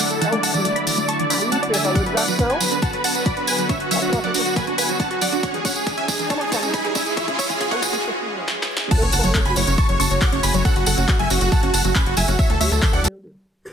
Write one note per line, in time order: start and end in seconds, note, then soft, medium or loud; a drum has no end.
0.00 5.39 D3 medium
0.00 1.91 F#3 medium
0.00 1.91 A3 medium
0.00 1.92 E4 medium
0.10 0.19 A4 medium
0.10 closed hi-hat soft
0.10 tambourine soft
0.21 0.26 E3 medium
0.21 0.30 F#5 medium
0.21 0.30 A5 loud
0.21 closed hi-hat medium
0.21 tambourine soft
0.32 0.39 A3 medium
0.32 0.41 D5 medium
0.32 closed hi-hat soft
0.43 0.52 F#5 medium
0.43 0.52 A5 medium
0.43 open hi-hat loud
0.43 tambourine medium
0.54 0.59 E3 medium
0.54 0.63 D5 medium
0.54 closed hi-hat soft
0.54 tambourine medium
0.64 0.72 A3 medium
0.64 0.74 D5 medium
0.64 closed hi-hat medium
0.64 tambourine soft
0.75 0.84 D5 medium
0.75 0.84 B5 medium
0.75 closed hi-hat soft
0.86 0.91 E3 medium
0.86 0.95 D5 medium
0.86 open hi-hat loud
0.86 tambourine medium
0.97 1.04 A3 medium
0.97 1.06 D5 medium
0.97 closed hi-hat soft
0.97 tambourine soft
1.08 1.17 A5 medium
1.08 1.17 C#6 medium
1.08 closed hi-hat medium
1.08 tambourine soft
1.19 1.24 E3 medium
1.19 1.28 D5 medium
1.19 closed hi-hat soft
1.30 1.37 D4 medium
1.30 1.39 D5 medium
1.30 1.39 B5 medium
1.30 open hi-hat loud
1.30 tambourine medium
1.41 1.50 D5 medium
1.41 closed hi-hat soft
1.41 tambourine medium
1.52 1.56 A3 medium
1.52 1.61 F#5 medium
1.52 1.61 A5 medium
1.52 closed hi-hat medium
1.52 tambourine soft
1.62 1.69 D4 medium
1.62 1.71 D5 medium
1.62 closed hi-hat soft
1.73 1.82 E5 medium
1.73 1.82 G#5 medium
1.73 open hi-hat loud
1.73 tambourine medium
1.84 1.89 E4 medium
1.84 1.93 D5 medium
1.84 closed hi-hat soft
1.84 tambourine medium
1.95 2.00 F#3 medium
1.95 5.40 F#3 medium
1.95 5.40 B3 medium
1.95 5.40 F#4 medium
1.95 2.04 D5 medium
1.95 2.04 F#5 loud
1.95 kick loud
1.95 closed hi-hat medium
1.95 tambourine soft
1.95 riser medium
2.06 2.13 D4 medium
2.06 2.15 B4 medium
2.06 closed hi-hat soft
2.17 2.26 D5 medium
2.17 2.26 F#5 medium
2.17 open hi-hat loud
2.17 tambourine medium
2.28 2.33 F#3 medium
2.28 2.37 B4 medium
2.28 closed hi-hat soft
2.28 tambourine medium
2.39 2.46 D4 medium
2.39 2.48 B4 medium
2.39 kick loud
2.39 closed hi-hat medium
2.50 2.58 B4 medium
2.50 2.58 G#5 medium
2.50 closed hi-hat medium
2.60 2.65 F#3 medium
2.60 2.69 B4 medium
2.60 open hi-hat loud
2.60 tambourine medium
2.71 2.78 D4 medium
2.71 2.80 B4 medium
2.71 closed hi-hat medium
2.71 tambourine medium
2.82 2.91 F#5 medium
2.82 2.91 A5 medium
2.82 kick loud
2.82 closed hi-hat medium
2.82 tambourine soft
2.93 2.98 F#3 medium
2.93 3.02 B4 medium
2.93 closed hi-hat soft
3.04 3.11 D4 medium
3.04 3.13 F#5 medium
3.04 3.13 A5 medium
3.04 open hi-hat loud
3.04 tambourine medium
3.15 3.24 B4 medium
3.15 closed hi-hat medium
3.15 tambourine medium
3.26 3.30 F#3 medium
3.26 3.35 D5 medium
3.26 3.35 B5 medium
3.26 kick loud
3.26 closed hi-hat medium
3.26 tambourine soft
3.37 3.43 D4 medium
3.37 3.45 B4 medium
3.37 closed hi-hat soft
3.47 3.56 B4 medium
3.47 3.56 G#5 medium
3.47 open hi-hat loud
3.47 tambourine medium
3.58 3.63 F#3 medium
3.58 3.67 B4 medium
3.58 closed hi-hat soft
3.58 tambourine medium
3.69 3.76 D4 medium
3.69 3.78 C#5 medium
3.69 3.78 E5 loud
3.69 kick loud
3.69 closed hi-hat medium
3.69 tambourine soft
3.80 3.89 F#4 medium
3.80 closed hi-hat soft
3.91 3.96 F#3 medium
3.91 4.00 C#5 medium
3.91 4.00 E5 medium
3.91 open hi-hat loud
3.91 tambourine medium
4.02 4.09 D4 medium
4.02 4.11 F#4 medium
4.02 closed hi-hat medium
4.02 tambourine soft
4.13 4.22 F#4 medium
4.13 kick loud
4.13 closed hi-hat medium
4.13 tambourine soft
4.24 4.28 F#3 medium
4.24 4.32 D5 medium
4.24 4.32 F#5 medium
4.24 closed hi-hat medium
4.34 4.41 D4 medium
4.34 4.43 F#4 medium
4.34 open hi-hat loud
4.34 tambourine medium
4.45 4.54 F#4 medium
4.45 closed hi-hat medium
4.45 tambourine soft
4.56 4.61 F#3 medium
4.56 4.65 B4 medium
4.56 4.65 G#5 medium
4.56 kick loud
4.56 closed hi-hat medium
4.56 tambourine soft
4.67 4.74 D4 medium
4.67 4.76 F#4 medium
4.67 closed hi-hat soft
4.78 4.87 B4 medium
4.78 4.87 G#5 medium
4.78 open hi-hat loud
4.78 tambourine medium
4.89 4.93 F#3 medium
4.89 4.98 F#4 medium
4.89 closed hi-hat medium
4.89 tambourine soft
4.99 5.06 D4 medium
4.99 5.09 F#5 medium
4.99 5.09 A5 medium
4.99 kick loud
4.99 closed hi-hat medium
4.99 tambourine soft
5.10 5.19 F#4 medium
5.10 closed hi-hat medium
5.21 5.26 F#3 medium
5.21 5.30 D5 medium
5.21 5.30 F#5 medium
5.21 open hi-hat loud
5.21 tambourine medium
5.32 5.39 D4 medium
5.32 5.41 F#4 medium
5.32 closed hi-hat medium
5.32 tambourine soft
5.43 8.88 E3 medium
5.43 8.88 G#3 medium
5.43 8.88 C#4 medium
5.43 8.88 G#4 medium
5.43 5.52 C#5 medium
5.43 5.52 F#5 loud
5.43 kick loud
5.43 closed hi-hat loud
5.43 tambourine soft
5.54 5.59 E3 medium
5.54 5.63 G#4 medium
5.54 closed hi-hat medium
5.65 5.72 C#4 medium
5.65 5.74 C#5 medium
5.65 5.74 F#5 medium
5.65 kick loud
5.65 open hi-hat loud
5.65 tambourine medium
5.75 5.85 G#4 medium
5.75 tambourine soft
5.86 5.91 E3 medium
5.86 5.95 G#4 medium
5.86 kick loud
5.86 closed hi-hat medium
5.86 tambourine soft
5.97 6.04 C#4 medium
5.97 6.06 E5 medium
5.97 6.06 G#5 medium
5.97 closed hi-hat medium
6.08 6.17 G#4 medium
6.08 kick loud
6.08 open hi-hat loud
6.08 tambourine medium
6.19 6.24 E3 medium
6.19 6.28 G#4 medium
6.19 closed hi-hat medium
6.19 tambourine soft
6.30 6.37 C#4 medium
6.30 6.39 C#5 medium
6.30 6.39 A5 medium
6.30 kick loud
6.30 closed hi-hat medium
6.30 tambourine soft
6.41 6.50 G#4 medium
6.41 closed hi-hat medium
6.52 6.56 E3 medium
6.52 6.61 C#5 medium
6.52 6.61 A5 medium
6.52 kick loud
6.52 open hi-hat loud
6.52 tambourine medium
6.63 6.69 C#4 medium
6.63 6.71 G#4 medium
6.63 closed hi-hat medium
6.63 tambourine medium
6.73 6.82 G#5 medium
6.73 6.82 B5 medium
6.73 kick loud
6.73 closed hi-hat loud
6.73 tambourine soft
6.84 6.89 E3 medium
6.84 6.93 G#4 medium
6.84 closed hi-hat medium
6.95 7.02 C#4 medium
6.95 7.04 E5 medium
6.95 7.04 G#5 medium
6.95 kick loud
6.95 open hi-hat loud
6.95 tambourine medium
7.06 7.15 G#4 medium
7.06 closed hi-hat medium
7.06 tambourine soft
7.17 7.22 E3 medium
7.17 7.26 C#5 medium
7.17 7.26 E5 loud
7.17 kick loud
7.17 closed hi-hat loud
7.17 tambourine soft
7.27 7.35 C#4 medium
7.27 7.37 G#4 medium
7.27 kick medium
7.27 closed hi-hat medium
7.38 7.47 C#5 medium
7.38 7.47 E5 medium
7.38 kick loud
7.38 open hi-hat loud
7.38 tambourine medium
7.49 7.54 E3 medium
7.49 7.58 G#4 medium
7.49 kick medium
7.49 closed hi-hat medium
7.49 tambourine soft
7.60 7.67 C#4 medium
7.60 7.69 G#4 medium
7.60 kick loud
7.60 closed hi-hat medium
7.60 tambourine soft
7.71 7.80 C#5 medium
7.71 7.80 F#5 medium
7.71 kick medium
7.71 closed hi-hat medium
7.82 7.87 E3 medium
7.82 7.91 G#4 medium
7.82 kick loud
7.82 open hi-hat loud
7.82 tambourine medium
7.93 8.00 C#4 medium
7.93 8.02 G#4 medium
7.93 kick medium
7.93 closed hi-hat medium
7.93 tambourine medium
8.48 snare medium
8.62 snare medium
8.77 snare loud
8.91 12.36 C#3 medium
8.91 8.96 F#3 medium
8.91 13.08 F#3 medium
8.91 12.35 A3 medium
8.91 12.36 F#4 medium
8.91 9.00 F#5 medium
8.91 9.00 A5 loud
8.91 kick loud
8.91 closed hi-hat medium
8.91 crash loud
8.91 tambourine soft
8.91 sub drop medium
9.02 9.11 F#1 medium
9.02 9.09 C#4 medium
9.02 9.11 C#5 medium
9.02 closed hi-hat medium
9.12 9.22 F#1 loud
9.12 9.22 F#5 medium
9.12 9.22 A5 medium
9.12 open hi-hat loud
9.12 tambourine medium
9.23 9.33 F#1 medium
9.23 9.28 F#3 medium
9.23 9.32 C#5 medium
9.23 9.33 C#5 medium
9.23 closed hi-hat medium
9.23 tambourine medium
9.35 9.41 C#4 medium
9.35 9.43 C#5 medium
9.35 kick loud
9.35 clap loud
9.35 closed hi-hat medium
9.35 tambourine soft
9.45 9.54 F#1 medium
9.45 9.54 G#5 medium
9.45 9.54 B5 medium
9.45 closed hi-hat medium
9.56 9.65 F#1 loud
9.56 9.61 F#3 medium
9.56 9.65 C#5 medium
9.56 open hi-hat loud
9.56 tambourine medium
9.67 9.76 F#1 medium
9.67 9.74 C#4 medium
9.67 9.76 C#5 medium
9.67 closed hi-hat medium
9.67 tambourine medium
9.78 9.87 A5 medium
9.78 9.87 C#6 medium
9.78 kick loud
9.78 closed hi-hat medium
9.78 tambourine soft
9.89 9.98 F#1 medium
9.89 9.93 F#3 medium
9.89 9.98 C#5 medium
9.89 closed hi-hat medium
10.00 10.09 F#1 loud
10.00 10.06 C#4 medium
10.00 10.09 A5 medium
10.00 10.09 C#6 medium
10.00 open hi-hat loud
10.00 tambourine loud
10.11 10.20 F#1 medium
10.11 10.19 C#5 medium
10.11 closed hi-hat medium
10.11 tambourine soft
10.21 10.26 F#3 medium
10.21 10.30 F#5 medium
10.21 10.30 D6 medium
10.21 kick loud
10.21 clap loud
10.21 closed hi-hat medium
10.21 tambourine soft
10.32 10.41 F#1 medium
10.32 10.39 C#4 medium
10.32 10.41 C#5 medium
10.32 closed hi-hat medium
10.43 10.52 F#1 loud
10.43 10.52 G#5 medium
10.43 10.52 B5 medium
10.43 open hi-hat loud
10.43 tambourine loud
10.54 10.63 F#1 medium
10.54 10.59 F#3 medium
10.54 10.63 C#5 medium
10.54 closed hi-hat medium
10.54 tambourine medium
10.65 10.72 C#4 medium
10.65 10.74 A4 medium
10.65 10.74 F#5 loud
10.65 kick loud
10.65 closed hi-hat medium
10.65 tambourine soft
10.76 10.85 F#1 medium
10.76 10.85 F#4 medium
10.76 closed hi-hat medium
10.86 10.96 F#1 loud
10.86 10.91 F#3 medium
10.86 10.96 A4 medium
10.86 10.95 F#5 medium
10.86 10.96 F#5 loud
10.86 open hi-hat loud
10.86 tambourine loud
10.97 11.06 F#1 medium
10.97 11.04 C#4 medium
10.97 11.06 F#4 medium
10.97 closed hi-hat medium
10.97 tambourine medium
11.08 11.17 F#4 medium
11.08 kick loud
11.08 clap loud
11.08 closed hi-hat medium
11.08 tambourine soft
11.19 11.28 F#1 medium
11.19 11.24 F#3 medium
11.19 11.28 E5 medium
11.19 11.28 G#5 medium
11.19 closed hi-hat medium
11.30 11.39 F#1 loud
11.30 11.37 C#4 medium
11.30 11.39 F#4 medium
11.30 open hi-hat loud
11.30 tambourine medium
11.41 11.50 F#1 loud
11.41 11.50 F#4 medium
11.41 closed hi-hat medium
11.41 tambourine soft
11.52 11.56 F#3 medium
11.52 11.61 F#5 medium
11.52 11.61 A5 medium
11.52 kick loud
11.52 closed hi-hat medium
11.52 tambourine soft
11.63 11.72 F#1 medium
11.63 11.70 C#4 medium
11.63 11.72 F#4 medium
11.63 closed hi-hat medium
11.73 11.83 F#1 loud
11.73 11.82 F#5 medium
11.73 11.82 A5 medium
11.73 open hi-hat loud
11.73 tambourine loud
11.84 11.93 F#1 medium
11.84 11.89 F#3 medium
11.84 11.93 F#4 medium
11.84 closed hi-hat medium
11.84 tambourine medium
11.95 12.02 C#4 medium
11.95 12.04 G#5 medium
11.95 12.04 B5 medium
11.95 kick loud
11.95 clap loud
11.95 closed hi-hat medium
11.95 tambourine soft
12.06 12.15 F#1 medium
12.06 12.15 F#4 medium
12.06 closed hi-hat medium
12.17 12.26 F#1 loud
12.17 12.22 F#3 medium
12.17 12.26 E5 medium
12.17 12.26 G#5 medium
12.17 open hi-hat loud
12.17 tambourine medium
12.28 12.37 F#1 medium
12.28 12.35 C#4 medium
12.28 12.37 F#4 medium
12.28 closed hi-hat medium
12.28 tambourine medium
12.39 13.08 D3 medium
12.39 13.08 A3 medium
12.39 13.08 E4 medium
12.39 12.48 C#5 medium
12.39 12.48 E5 loud
12.39 kick loud
12.39 closed hi-hat medium
12.39 tambourine soft
12.50 12.59 D2 medium
12.50 12.54 E3 medium
12.50 12.59 A4 medium
12.50 closed hi-hat medium
12.60 12.69 D2 loud
12.60 12.67 A3 medium
12.60 12.69 C#5 medium
12.60 12.69 E5 medium
12.60 12.69 E5 loud
12.60 open hi-hat loud
12.60 tambourine loud
12.71 12.80 D2 loud
12.71 12.80 A4 medium
12.71 closed hi-hat medium
12.71 tambourine medium
12.82 12.87 E3 medium
12.82 12.91 A4 medium
12.82 kick loud
12.82 clap loud
12.82 closed hi-hat medium
12.82 tambourine soft
12.93 13.02 D2 medium
12.93 13.00 A3 medium
12.93 13.02 D5 medium
12.93 13.02 F#5 loud
12.93 closed hi-hat medium
13.04 13.08 D2 loud
13.04 13.08 A4 medium
13.04 open hi-hat loud
13.04 tambourine medium